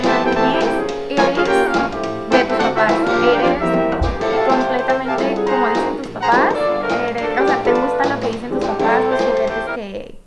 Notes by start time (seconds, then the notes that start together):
0.03 F2 C3 E3 A3 G4 C5 E5 A5, snare, hi-hat pedal, ride
0.23 C4 E4 G4 A4 C5 G5
0.31 E2 C3 A3 G4 C5 E5 A5, ride
0.36 E3
0.52 C4 E4 G4 A4 C5 G5
0.59 D2 C4 E4 G4 A4 C5 G5, snare, hi-hat pedal, ride
0.70 C2
0.76 A1 F3 A#3 C#4 G#4
0.88 C#2, ride
1.17 F2 C#3 F3 G#3 F4 A#4 C#5 G#5, snare, hi-hat pedal, ride
1.35 G#3 C#4 F4 G#4 A#4 F5, ride
1.45 D#2 A#3 C#4 F4 G4 A#4 C#5 G5, ride
1.64 A#3 C#4 F4 G4 A#4 F5
1.74 A#1 A#3 C#4 F4 G4 A#4 F5, snare, hi-hat pedal, ride
1.91 F3 A3 E4 G4, ride
2.03 A1, ride
2.21 muted upright bass stroke
2.31 G1 C4 E4 G4 A4 C5 G5, snare, hi-hat pedal, ride
2.48 A3 C4 E4 G4 A4 E5, ride
2.57 D2 A3 C4 D4 F#4 A4 C5 F#5, ride
2.75 C4 E4 F#4 A4 E5
2.86 C2 C4 E4 F#4 A4 E5, snare, hi-hat pedal, ride
3.03 A#3 D4 F4 G4 A#4 F5, kick, crash
3.07 F3
3.15 A#1
3.31 A#3 D4 F4 G4 A#4 D5 G5
3.42 F2 F3 A#3 D4 F4 G4 D5, hi-hat pedal, high tom
3.60 G3 A#3 C4 E4 G4 A#4 E5, high tom
3.74 E2, high tom
3.92 floor tom
4.02 G2 E3 A#3 C4 G4, snare, hi-hat pedal
4.20 F3 G3 A3 C4 E4 G4 A4, kick, crash
4.32 F2 G4 E5 F5 A5
4.48 A3 E4 G4 C5, snare, ride
4.60 D2, hi-hat pedal
4.79 A3 E4 G4 C5, ride
4.87 E2 A3 E4 G4 C5, ride
5.05 G3 C4 E4 G4 A#4 E5 F5 A5
5.16 C2 G3 C4 E4 F4 A4, snare, hi-hat pedal, ride
5.35 F#3 C4 D#4 G#4, ride
5.47 G#1 G#4 C5 F#5 A#5, ride
5.65 muted upright bass stroke
5.75 F#1 G#3 C4 D#4 F#4 A#4, snare, hi-hat pedal, ride
5.93 muted upright bass stroke
6.03 A#1, ride
6.21 G#4 C5 F#5 A#5
6.32 F1 G#3 C4 D#4 F#4 A#4, snare, hi-hat pedal, ride
6.36 A#3 D#4 F#4 C5
6.50 kick, crash
6.54 A#3 F4 A4 D5
6.61 G1
6.82 F3 A3 D4 A#4
6.88 A1, snare, hi-hat pedal, ride
7.08 ride
7.17 D2 F3 D4 A4, ride
7.21 A#3
7.38 F3 A#3 D4 G4
7.45 A2, snare, hi-hat pedal, ride
7.65 F3 A3 B3 D4 F4 A4 B4 D5 A5, ride
7.75 B2, ride
8.03 A2, snare, hi-hat pedal, ride
8.21 snare, ride
8.32 E2, ride
8.42 D2
8.50 C2 E3 G#3 C4 D4 G4
8.60 G#2, snare, hi-hat pedal, ride
8.64 D3 G#3 C4 G4
8.79 E3 G3 A3 C4 D4 E4 A4 C5 G5, kick, crash
8.89 A2
9.10 A3 E4 G4 C5
9.18 D2, snare, hi-hat pedal, ride
9.37 ride
9.47 E2 A3 E4 G4 C5, ride
9.67 G3 C4 E4 A#4